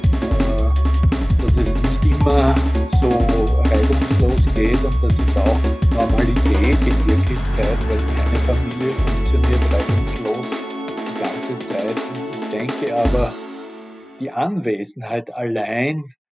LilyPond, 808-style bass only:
\new Staff \with { instrumentName = "808-style bass" } { \clef bass \time 4/4 \key fis \minor \tempo 4 = 166 r8. fis,,8. cis,4~ cis,16 b,,8 e,,8. | fis,,4. cis,2~ cis,16 r16 | r8. fis,,8. cis,4. r16 fis,16 fis,,8 | fis,,4. cis,2~ cis,16 r16 |
r8. fis,,8. cis,4 a,,4 fis,8 | fis,,4. cis,2~ cis,16 r16 | r8. fis,,8. cis,4. r16 fis,16 fis,,8 | r1 |
r1 | fis,,8 r2. r8 | }